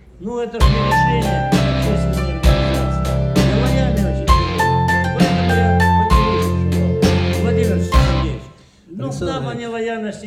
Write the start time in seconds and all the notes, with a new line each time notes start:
0.60 C2 C3 E3 G3 C4 D4 E4 G4 C6, kick, closed hi-hat
0.90 C3 E3 D4 E4 G4 A5, closed hi-hat
1.21 C3 E3 C4 D4 E4 G4, closed hi-hat
1.25 G5
1.52 C2 C3 E3 G3 C4 D4 E4 G4, snare, closed hi-hat
1.58 E5
1.82 C3 E3 C4 D4 E4, closed hi-hat
1.87 G4
2.13 D4 G4, closed hi-hat
2.17 E4 D5
2.43 C2 C3 E3 G3 C4 D4 E4 G4, kick, closed hi-hat
2.48 E5
2.74 C3 E3 D4 G4, closed hi-hat
2.78 E4
3.05 C3 E3 C4 D4 E4 G4, closed hi-hat
3.36 C2 C3 E3 G3 C4 D4 E4 G4, snare, closed hi-hat
3.66 C3 E3 C4 D4 E4 G4, closed hi-hat
3.96 D4 E4 G4, closed hi-hat
4.27 F2 C3 F3 F4 A4 C5 C6, kick, closed hi-hat
4.57 F2 C3 F4 A4 C5 A5, closed hi-hat
4.88 F2 C3 F3 F4 A4 A5, closed hi-hat
4.93 C5
5.04 G5
5.19 F2 C3 F3 F4 A4 C5 F5, snare, closed hi-hat
5.23 F3
5.49 F2 C3 F3 F4 A4 G5, closed hi-hat
5.53 C5
5.80 A4 C5 A5, closed hi-hat
5.84 F4
6.10 F2 C3 F3 F4 A4 C5 C6, kick, closed hi-hat
6.42 F2 C3 F4 A4 C5, closed hi-hat
6.72 F2 C3 F3 F4 A4 C5, closed hi-hat
7.02 F2 C3 F3 F4 A4 C5, snare, closed hi-hat
7.31 F2 C3 F3 F4 A4 C5, closed hi-hat
7.62 F4 A4 C5, closed hi-hat
7.92 C2 C3 E3 G3 C4 D4 E4 G4 C6, kick, crash